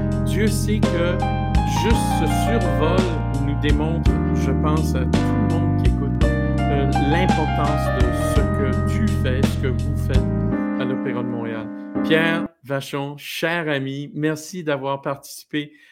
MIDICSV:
0, 0, Header, 1, 4, 480
1, 0, Start_track
1, 0, Tempo, 716846
1, 1279, Time_signature, 6, 3, 24, 8
1, 8345, End_track
2, 0, Start_track
2, 0, Title_t, "Grand piano"
2, 0, Program_c, 0, 0
2, 0, Control_c, 0, 64, 127
2, 0, Note_on_c, 0, 55, 45
2, 0, Note_on_c, 0, 56, 47
2, 0, Note_on_c, 0, 63, 57
2, 158, Note_off_c, 0, 55, 0
2, 161, Note_off_c, 0, 56, 0
2, 162, Note_off_c, 0, 63, 0
2, 558, Note_on_c, 0, 55, 46
2, 563, Note_on_c, 0, 63, 50
2, 564, Note_on_c, 0, 56, 41
2, 567, Note_on_c, 0, 72, 89
2, 774, Note_off_c, 0, 55, 0
2, 777, Note_off_c, 0, 56, 0
2, 777, Note_off_c, 0, 63, 0
2, 809, Note_off_c, 0, 72, 0
2, 816, Note_on_c, 0, 79, 79
2, 1054, Note_off_c, 0, 79, 0
2, 1054, Note_on_c, 0, 80, 82
2, 1170, Note_off_c, 0, 80, 0
2, 1180, Note_on_c, 0, 82, 93
2, 1284, Note_on_c, 0, 56, 45
2, 1287, Control_c, 0, 64, 0
2, 1287, Note_on_c, 0, 60, 46
2, 1292, Note_on_c, 0, 62, 51
2, 1293, Note_off_c, 0, 82, 0
2, 1303, Note_on_c, 0, 80, 89
2, 1412, Note_on_c, 0, 79, 79
2, 1415, Note_off_c, 0, 80, 0
2, 1419, Control_c, 0, 64, 127
2, 1529, Note_off_c, 0, 79, 0
2, 1539, Note_on_c, 0, 77, 85
2, 1652, Note_on_c, 0, 74, 74
2, 1653, Note_off_c, 0, 77, 0
2, 1769, Note_off_c, 0, 74, 0
2, 1777, Note_on_c, 0, 72, 71
2, 1892, Note_off_c, 0, 72, 0
2, 1894, Note_on_c, 0, 70, 71
2, 1976, Note_off_c, 0, 56, 0
2, 1978, Note_off_c, 0, 60, 0
2, 1980, Note_off_c, 0, 62, 0
2, 2716, Note_on_c, 0, 53, 51
2, 2720, Note_on_c, 0, 55, 43
2, 2726, Note_on_c, 0, 62, 56
2, 2731, Control_c, 0, 64, 0
2, 2830, Control_c, 0, 64, 127
2, 3062, Note_off_c, 0, 70, 0
2, 3413, Note_off_c, 0, 53, 0
2, 3415, Note_off_c, 0, 55, 0
2, 3418, Note_off_c, 0, 62, 0
2, 3437, Note_on_c, 0, 53, 54
2, 3440, Note_on_c, 0, 59, 50
2, 3447, Note_on_c, 0, 62, 61
2, 3451, Control_c, 0, 64, 0
2, 3552, Control_c, 0, 64, 127
2, 4133, Note_off_c, 0, 53, 0
2, 4135, Note_off_c, 0, 59, 0
2, 4138, Note_off_c, 0, 62, 0
2, 4156, Note_on_c, 0, 51, 52
2, 4162, Note_on_c, 0, 58, 44
2, 4166, Note_on_c, 0, 62, 54
2, 4170, Note_on_c, 0, 74, 79
2, 4172, Control_c, 0, 64, 0
2, 4288, Control_c, 0, 64, 127
2, 4408, Note_on_c, 0, 77, 84
2, 4413, Note_off_c, 0, 74, 0
2, 4478, Note_off_c, 0, 51, 0
2, 4481, Note_off_c, 0, 58, 0
2, 4483, Note_off_c, 0, 62, 0
2, 4652, Note_off_c, 0, 77, 0
2, 4654, Note_on_c, 0, 79, 86
2, 4763, Note_on_c, 0, 80, 92
2, 4772, Note_off_c, 0, 79, 0
2, 4886, Note_off_c, 0, 80, 0
2, 4892, Note_on_c, 0, 79, 98
2, 5008, Note_on_c, 0, 77, 89
2, 5011, Note_off_c, 0, 79, 0
2, 5128, Note_off_c, 0, 77, 0
2, 5135, Note_on_c, 0, 75, 78
2, 5241, Note_off_c, 0, 75, 0
2, 5264, Note_on_c, 0, 74, 74
2, 5356, Note_on_c, 0, 58, 43
2, 5357, Note_on_c, 0, 51, 41
2, 5360, Note_on_c, 0, 62, 52
2, 5376, Note_off_c, 0, 74, 0
2, 5380, Note_on_c, 0, 75, 79
2, 5483, Note_off_c, 0, 75, 0
2, 5493, Note_on_c, 0, 75, 94
2, 5574, Note_off_c, 0, 58, 0
2, 5575, Note_off_c, 0, 51, 0
2, 5577, Note_off_c, 0, 62, 0
2, 5597, Note_on_c, 0, 55, 49
2, 5603, Note_on_c, 0, 56, 46
2, 5607, Note_on_c, 0, 63, 56
2, 5611, Control_c, 0, 64, 0
2, 5733, Control_c, 0, 64, 127
2, 6659, Note_off_c, 0, 75, 0
2, 6788, Note_off_c, 0, 55, 0
2, 6789, Note_off_c, 0, 56, 0
2, 6789, Note_off_c, 0, 63, 0
2, 6798, Note_on_c, 0, 55, 45
2, 6799, Note_on_c, 0, 56, 42
2, 6799, Note_on_c, 0, 63, 49
2, 7015, Note_off_c, 0, 55, 0
2, 7015, Note_off_c, 0, 56, 0
2, 7015, Note_off_c, 0, 63, 0
2, 7038, Note_on_c, 0, 56, 48
2, 7041, Note_on_c, 0, 60, 44
2, 7044, Note_on_c, 0, 62, 60
2, 7049, Control_c, 0, 64, 0
2, 7183, Control_c, 0, 64, 127
2, 7730, Note_off_c, 0, 56, 0
2, 7732, Note_off_c, 0, 60, 0
2, 7733, Note_off_c, 0, 62, 0
2, 8002, Note_on_c, 0, 56, 46
2, 8002, Note_on_c, 0, 60, 42
2, 8009, Note_on_c, 0, 62, 51
2, 8215, Note_off_c, 0, 56, 0
2, 8215, Note_off_c, 0, 60, 0
2, 8219, Note_off_c, 0, 62, 0
2, 8345, End_track
3, 0, Start_track
3, 0, Title_t, "Fingered electric bass"
3, 0, Program_c, 1, 33
3, 0, Note_on_c, 1, 29, 86
3, 1013, Note_off_c, 1, 29, 0
3, 1038, Note_on_c, 1, 33, 80
3, 1260, Note_off_c, 1, 33, 0
3, 1277, Note_on_c, 1, 34, 80
3, 2453, Note_off_c, 1, 34, 0
3, 2479, Note_on_c, 1, 38, 84
3, 2701, Note_off_c, 1, 38, 0
3, 2718, Note_on_c, 1, 39, 82
3, 3414, Note_off_c, 1, 39, 0
3, 3445, Note_on_c, 1, 31, 99
3, 3897, Note_off_c, 1, 31, 0
3, 3920, Note_on_c, 1, 35, 96
3, 4142, Note_off_c, 1, 35, 0
3, 4162, Note_on_c, 1, 36, 82
3, 5335, Note_off_c, 1, 36, 0
3, 5360, Note_on_c, 1, 28, 86
3, 5581, Note_off_c, 1, 28, 0
3, 5599, Note_on_c, 1, 29, 97
3, 6772, Note_off_c, 1, 29, 0
3, 6797, Note_on_c, 1, 33, 106
3, 7019, Note_off_c, 1, 33, 0
3, 8345, End_track
4, 0, Start_track
4, 0, Title_t, "Drums"
4, 78, Note_on_c, 9, 42, 36
4, 145, Note_off_c, 9, 42, 0
4, 315, Note_on_c, 9, 42, 76
4, 382, Note_off_c, 9, 42, 0
4, 554, Note_on_c, 9, 42, 64
4, 558, Note_on_c, 9, 38, 86
4, 621, Note_off_c, 9, 42, 0
4, 625, Note_off_c, 9, 38, 0
4, 801, Note_on_c, 9, 42, 48
4, 868, Note_off_c, 9, 42, 0
4, 1036, Note_on_c, 9, 36, 85
4, 1038, Note_on_c, 9, 42, 66
4, 1103, Note_off_c, 9, 36, 0
4, 1105, Note_off_c, 9, 42, 0
4, 1275, Note_on_c, 9, 36, 92
4, 1275, Note_on_c, 9, 42, 81
4, 1342, Note_off_c, 9, 36, 0
4, 1342, Note_off_c, 9, 42, 0
4, 1516, Note_on_c, 9, 42, 34
4, 1583, Note_off_c, 9, 42, 0
4, 1748, Note_on_c, 9, 42, 74
4, 1815, Note_off_c, 9, 42, 0
4, 1995, Note_on_c, 9, 42, 72
4, 1998, Note_on_c, 9, 38, 101
4, 2062, Note_off_c, 9, 42, 0
4, 2065, Note_off_c, 9, 38, 0
4, 2238, Note_on_c, 9, 42, 49
4, 2304, Note_off_c, 9, 42, 0
4, 2470, Note_on_c, 9, 42, 69
4, 2476, Note_on_c, 9, 36, 89
4, 2537, Note_off_c, 9, 42, 0
4, 2543, Note_off_c, 9, 36, 0
4, 2716, Note_on_c, 9, 42, 75
4, 2717, Note_on_c, 9, 36, 96
4, 2783, Note_off_c, 9, 42, 0
4, 2784, Note_off_c, 9, 36, 0
4, 2956, Note_on_c, 9, 42, 34
4, 3023, Note_off_c, 9, 42, 0
4, 3193, Note_on_c, 9, 42, 77
4, 3260, Note_off_c, 9, 42, 0
4, 3437, Note_on_c, 9, 42, 72
4, 3440, Note_on_c, 9, 38, 94
4, 3504, Note_off_c, 9, 42, 0
4, 3507, Note_off_c, 9, 38, 0
4, 3682, Note_on_c, 9, 42, 48
4, 3749, Note_off_c, 9, 42, 0
4, 3919, Note_on_c, 9, 42, 67
4, 3920, Note_on_c, 9, 36, 87
4, 3986, Note_off_c, 9, 42, 0
4, 3987, Note_off_c, 9, 36, 0
4, 4160, Note_on_c, 9, 36, 89
4, 4162, Note_on_c, 9, 42, 77
4, 4227, Note_off_c, 9, 36, 0
4, 4229, Note_off_c, 9, 42, 0
4, 4405, Note_on_c, 9, 42, 38
4, 4472, Note_off_c, 9, 42, 0
4, 4637, Note_on_c, 9, 42, 80
4, 4704, Note_off_c, 9, 42, 0
4, 4879, Note_on_c, 9, 42, 72
4, 4882, Note_on_c, 9, 38, 93
4, 4946, Note_off_c, 9, 42, 0
4, 4949, Note_off_c, 9, 38, 0
4, 5119, Note_on_c, 9, 42, 48
4, 5124, Note_on_c, 9, 38, 33
4, 5186, Note_off_c, 9, 42, 0
4, 5191, Note_off_c, 9, 38, 0
4, 5359, Note_on_c, 9, 42, 69
4, 5360, Note_on_c, 9, 36, 96
4, 5426, Note_off_c, 9, 42, 0
4, 5427, Note_off_c, 9, 36, 0
4, 5595, Note_on_c, 9, 42, 77
4, 5600, Note_on_c, 9, 36, 96
4, 5662, Note_off_c, 9, 42, 0
4, 5667, Note_off_c, 9, 36, 0
4, 5844, Note_on_c, 9, 42, 41
4, 5911, Note_off_c, 9, 42, 0
4, 6076, Note_on_c, 9, 42, 75
4, 6143, Note_off_c, 9, 42, 0
4, 6314, Note_on_c, 9, 42, 75
4, 6318, Note_on_c, 9, 38, 98
4, 6381, Note_off_c, 9, 42, 0
4, 6385, Note_off_c, 9, 38, 0
4, 6556, Note_on_c, 9, 42, 49
4, 6623, Note_off_c, 9, 42, 0
4, 6789, Note_on_c, 9, 42, 71
4, 6797, Note_on_c, 9, 36, 94
4, 6856, Note_off_c, 9, 42, 0
4, 6864, Note_off_c, 9, 36, 0
4, 8345, End_track
0, 0, End_of_file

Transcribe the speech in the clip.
Dieu sait que juste ce survol nous démontre, je pense à tout le monde qui écoute, euh, l'importance de ce que tu fais, ce que vous faites à l'Opéra de Montréal. Pierre Vachon, cher ami, merci d'avoir participé